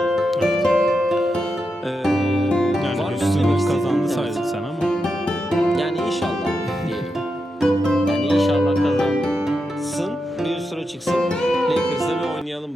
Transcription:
0.00 0.40 F3 medium
0.00 0.22 D4 medium
0.00 0.64 F4 medium
0.00 0.17 A4 medium
0.00 0.42 C5 medium
0.00 0.43 C5 medium
0.18 1.50 A4 medium
0.41 2.08 F3 medium
0.41 0.63 D5 loud
0.64 1.11 F4 medium
0.64 1.30 C5 medium
0.88 1.98 D5 medium
1.11 1.34 F4 medium
1.34 2.86 F4 medium
1.34 2.04 A4 medium
1.57 2.89 A4 medium
2.04 3.19 G2 medium
2.04 2.47 G4 medium
2.04 3.15 D5 medium
2.51 2.74 F4 medium
2.74 3.48 G3 medium
2.74 3.39 G4 medium
2.97 3.66 B4 medium
3.21 3.48 G2 medium
3.43 4.12 D4 medium
3.43 4.32 F4 medium
3.67 4.90 B4 medium
3.89 4.87 D3 medium
4.12 5.80 D4 medium
4.36 5.87 F4 medium
4.81 5.50 F3 medium
4.81 5.03 F4 medium
5.04 5.26 G4 medium
5.04 6.16 D5 medium
5.27 5.51 A4 medium
5.51 7.65 F3 medium
5.51 5.95 F4 medium
5.51 6.21 C5 medium
5.75 6.74 B4 medium
5.98 6.67 C4 medium
5.98 6.21 F4 medium
6.22 6.43 G4 medium
6.22 6.91 C5 medium
6.45 7.14 F4 medium
6.45 7.11 A4 medium
6.68 8.48 C4 medium
6.92 8.10 C5 medium
7.15 7.90 F4 medium
7.61 8.29 G2 medium
7.61 7.68 B4 medium
7.84 8.06 C5 medium
7.84 8.88 E5 medium
8.07 8.29 D5 medium
8.30 9.04 G2 medium
8.30 8.74 B4 medium
8.30 9.41 D5 medium
8.54 9.73 C5 medium
8.76 9.04 D3 medium
8.76 9.00 B4 medium
8.99 9.21 G4 medium
8.99 9.69 A4 medium
9.23 9.92 D4 medium
9.23 9.88 A4 medium
9.47 10.43 D3 medium
9.70 11.01 A4 medium
9.93 11.61 D4 medium
10.39 11.06 F3 medium
11.07 12.41 F3 medium
11.07 11.54 C4 medium
11.07 11.30 C5 loud
11.31 11.76 B4 loud
11.31 12.29 B4 medium
11.54 12.23 C4 medium
11.76 12.41 A4 loud
11.76 12.41 C5 medium
12.00 12.41 F4 medium
12.23 12.41 C4 medium

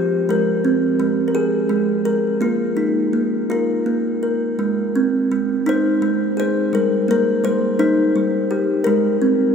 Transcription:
0.00 0.29 F3 medium
0.00 0.29 F4 medium
0.00 0.29 G4 medium
0.00 0.33 C5 medium
0.29 0.98 G#3 medium
0.29 1.27 A#4 medium
0.65 2.05 C4 medium
1.00 1.68 G#3 medium
1.28 1.34 A#4 medium
1.35 2.41 G#4 medium
1.69 2.41 G#3 medium
2.05 2.41 A#4 medium
2.41 3.12 A#3 medium
2.41 3.49 F4 medium
2.77 3.49 D#4 medium
3.13 3.49 A#3 medium
3.50 4.59 F4 medium
3.50 4.22 A#4 medium
3.86 4.59 A#3 medium
4.23 4.59 A#4 medium
4.59 5.30 G#3 medium
4.95 6.38 C4 medium
5.32 6.01 G#3 medium
5.66 6.73 D#4 medium
5.66 6.38 C5 medium
6.02 6.73 G#3 medium
6.37 6.73 G#4 medium
6.37 6.75 C5 medium
6.73 7.42 G3 medium
6.73 6.90 A#4 medium
7.08 8.50 A#3 medium
7.08 7.46 A#4 medium
7.44 8.14 G3 medium
7.44 7.78 C5 medium
7.79 8.85 D#4 medium
7.79 8.81 C5 medium
8.16 8.86 G3 medium
8.51 8.86 G4 medium
8.84 9.55 G#3 medium
8.84 9.55 A#4 medium
9.22 9.55 C4 medium

